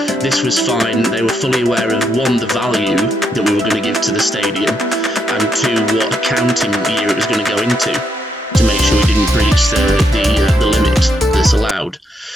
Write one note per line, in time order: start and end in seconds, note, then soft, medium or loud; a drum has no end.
0.00 riser medium
0.08 0.78 G3 medium
0.08 0.11 C4 medium
0.08 0.78 D4 medium
0.08 0.78 C5 medium
0.08 0.78 E5 medium
0.08 open hi-hat loud
0.21 closed hi-hat soft
0.32 0.38 D4 medium
0.32 clap medium
0.32 closed hi-hat medium
0.45 closed hi-hat soft
0.56 0.65 E4 medium
0.56 open hi-hat loud
0.69 0.77 G4 medium
0.69 open hi-hat medium
0.81 1.75 G3 medium
0.81 1.75 E4 medium
0.81 1.75 B4 medium
0.81 1.75 E5 medium
0.81 clap medium
0.81 closed hi-hat medium
0.93 0.96 B3 medium
0.93 closed hi-hat soft
1.05 1.13 E4 medium
1.05 clap medium
1.05 open hi-hat loud
1.17 closed hi-hat soft
1.29 1.34 G4 medium
1.29 clap medium
1.29 closed hi-hat medium
1.41 closed hi-hat soft
1.53 1.56 B4 medium
1.53 clap medium
1.53 open hi-hat loud
1.65 1.71 E5 medium
1.65 closed hi-hat soft
1.77 2.72 G3 medium
1.77 2.72 E4 medium
1.77 2.72 B4 medium
1.77 2.72 E5 medium
1.77 clap medium
1.77 closed hi-hat medium
1.90 1.93 B3 medium
1.90 closed hi-hat soft
2.02 2.10 E4 medium
2.02 clap medium
2.02 open hi-hat loud
2.14 closed hi-hat soft
2.26 2.31 G4 medium
2.26 clap medium
2.26 closed hi-hat medium
2.38 closed hi-hat soft
2.50 2.53 B4 medium
2.50 clap medium
2.50 open hi-hat loud
2.62 2.68 E5 medium
2.62 closed hi-hat soft
2.74 3.69 G3 medium
2.74 3.69 E4 medium
2.74 3.69 B4 medium
2.74 3.69 E5 medium
2.74 clap medium
2.74 closed hi-hat medium
2.87 2.90 B3 medium
2.87 closed hi-hat soft
2.98 3.06 E4 medium
2.98 clap medium
2.98 open hi-hat loud
3.11 closed hi-hat soft
3.23 3.28 G4 medium
3.23 clap medium
3.23 closed hi-hat medium
3.35 closed hi-hat soft
3.47 3.50 B4 medium
3.47 clap medium
3.47 open hi-hat loud
3.59 3.64 E5 medium
3.59 closed hi-hat soft
3.71 4.66 G3 medium
3.71 4.66 E4 medium
3.71 4.66 B4 medium
3.71 4.66 E5 loud
3.71 clap medium
3.71 closed hi-hat medium
3.83 3.86 B3 medium
3.83 closed hi-hat soft
3.95 4.03 E4 loud
3.95 clap medium
3.95 open hi-hat loud
4.08 closed hi-hat soft
4.19 4.25 G4 medium
4.19 clap medium
4.19 closed hi-hat medium
4.32 closed hi-hat soft
4.44 4.47 B4 medium
4.44 clap medium
4.44 open hi-hat loud
4.56 4.61 E5 medium
4.56 closed hi-hat soft
4.68 5.14 G3 medium
4.68 5.14 E4 medium
4.68 5.14 B4 medium
4.68 5.14 E5 loud
4.68 clap medium
4.68 closed hi-hat loud
4.80 4.83 B3 medium
4.80 clap medium
4.80 closed hi-hat soft
4.92 5.00 E4 loud
4.92 clap medium
4.92 open hi-hat loud
5.04 clap medium
5.04 closed hi-hat soft
5.16 5.63 G3 medium
5.16 5.63 E4 medium
5.16 5.63 B4 medium
5.16 5.63 E5 loud
5.16 clap medium
5.16 closed hi-hat medium
5.28 5.32 B3 medium
5.28 clap medium
5.28 closed hi-hat soft
5.40 5.48 E4 loud
5.40 clap loud
5.40 open hi-hat loud
5.53 clap medium
5.53 closed hi-hat soft
5.65 6.11 G3 medium
5.65 6.11 E4 medium
5.65 6.11 B4 medium
5.65 6.11 E5 loud
5.65 clap medium
5.65 closed hi-hat medium
5.77 5.80 B3 medium
5.77 clap medium
5.77 closed hi-hat soft
5.89 5.97 E4 loud
5.89 clap loud
5.89 open hi-hat loud
6.01 clap medium
6.01 closed hi-hat soft
6.13 6.59 G3 medium
6.13 6.59 E4 medium
6.13 6.59 B4 medium
6.13 6.59 E5 loud
6.13 clap loud
6.13 closed hi-hat medium
6.25 6.28 B3 medium
6.25 clap medium
6.25 closed hi-hat soft
6.37 6.45 E4 loud
6.37 clap loud
6.37 open hi-hat loud
6.49 clap medium
6.49 closed hi-hat soft
6.61 6.84 G3 medium
6.61 6.84 E4 medium
6.61 6.84 B4 medium
6.61 6.84 E5 loud
6.61 clap loud
6.61 closed hi-hat loud
6.73 6.77 B3 medium
6.73 clap medium
6.73 closed hi-hat soft
6.85 7.08 G3 medium
6.85 7.08 E4 medium
6.85 7.08 B4 medium
6.85 7.08 E5 loud
6.85 clap loud
6.85 open hi-hat loud
6.98 7.01 B3 medium
6.98 clap medium
6.98 closed hi-hat soft
7.10 7.32 G3 loud
7.10 7.32 E4 medium
7.10 7.32 B4 medium
7.10 7.32 E5 loud
7.10 clap loud
7.10 closed hi-hat loud
7.22 7.25 B3 medium
7.22 clap medium
7.22 closed hi-hat soft
7.34 7.56 G3 medium
7.34 7.56 E4 medium
7.34 7.56 B4 medium
7.34 7.56 E5 loud
7.34 clap loud
7.34 open hi-hat loud
7.46 7.49 B3 medium
7.46 clap medium
7.46 closed hi-hat soft
7.58 7.80 G3 loud
7.58 7.80 E4 medium
7.58 7.80 B4 medium
7.58 7.80 E5 loud
7.58 clap loud
7.58 closed hi-hat loud
7.70 7.73 B3 medium
7.70 clap loud
7.70 closed hi-hat soft
7.82 8.04 G3 medium
7.82 8.04 E4 medium
7.82 8.04 B4 medium
7.82 8.04 E5 loud
7.82 clap loud
7.82 open hi-hat loud
7.94 7.98 B3 medium
7.94 clap loud
7.94 closed hi-hat soft
8.55 9.97 E3 medium
8.55 8.60 C4 loud
8.55 9.97 D4 medium
8.55 9.97 G4 medium
8.55 9.97 C5 loud
8.55 9.48 C5 loud
8.55 kick loud
8.55 closed hi-hat loud
8.55 tambourine medium
8.55 crash loud
8.55 downlifter medium
8.66 closed hi-hat soft
8.66 tambourine soft
8.79 8.88 C2 loud
8.79 8.87 D4 medium
8.79 open hi-hat loud
8.79 tambourine medium
8.91 9.00 C2 medium
8.91 closed hi-hat soft
8.91 tambourine soft
9.03 9.06 E4 loud
9.03 kick loud
9.03 snare loud
9.03 closed hi-hat medium
9.03 tambourine soft
9.15 9.21 G4 medium
9.15 closed hi-hat soft
9.15 tambourine soft
9.27 9.37 C2 loud
9.27 open hi-hat loud
9.27 tambourine loud
9.40 9.49 C2 medium
9.40 9.45 E4 medium
9.40 closed hi-hat soft
9.40 tambourine soft
9.51 9.57 D4 loud
9.51 10.44 D5 loud
9.51 kick loud
9.51 closed hi-hat medium
9.51 tambourine medium
9.64 closed hi-hat soft
9.64 tambourine soft
9.76 9.85 C2 medium
9.76 9.84 C4 medium
9.76 open hi-hat loud
9.76 tambourine medium
9.88 9.97 G1 medium
9.88 closed hi-hat soft
9.88 tambourine soft
10.00 10.45 E3 medium
10.00 10.03 D4 loud
10.00 10.45 D4 medium
10.00 10.45 G4 medium
10.00 10.45 C5 medium
10.00 kick loud
10.00 snare loud
10.00 closed hi-hat loud
10.00 tambourine soft
10.12 10.15 E4 loud
10.12 closed hi-hat soft
10.12 tambourine soft
10.24 10.34 C2 loud
10.24 open hi-hat loud
10.24 tambourine medium
10.36 10.46 C2 medium
10.36 10.42 G4 medium
10.36 closed hi-hat soft
10.36 tambourine soft
10.48 11.66 E3 medium
10.48 11.66 D4 medium
10.48 10.54 E4 loud
10.48 11.66 G4 medium
10.48 11.17 C5 loud
10.48 11.66 E5 loud
10.48 kick loud
10.48 closed hi-hat medium
10.48 tambourine medium
10.61 closed hi-hat soft
10.61 tambourine soft
10.72 10.82 C2 medium
10.72 10.81 D4 medium
10.72 open hi-hat loud
10.72 tambourine loud
10.85 10.94 C2 medium
10.85 closed hi-hat soft
10.85 tambourine soft
10.97 11.00 C4 loud
10.97 kick loud
10.97 snare loud
10.97 closed hi-hat medium
10.97 tambourine medium
11.09 11.12 D4 medium
11.09 closed hi-hat soft
11.09 tambourine soft
11.21 11.30 C2 medium
11.21 11.44 A4 medium
11.21 11.47 A4 medium
11.21 open hi-hat loud
11.21 tambourine medium
11.33 11.42 C2 medium
11.33 11.38 E4 medium
11.33 closed hi-hat soft
11.33 tambourine soft
11.45 11.48 G4 medium
11.45 11.69 B4 loud
11.45 11.68 B4 medium
11.45 kick loud
11.45 closed hi-hat medium
11.45 tambourine medium
11.57 closed hi-hat soft
11.57 tambourine soft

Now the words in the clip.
this was fine. They were fully aware of one, the value that we were going to give to the stadium, and two, what accounting year it was going to go into to make sure we didn't breach the the uh, the limit that's allowed.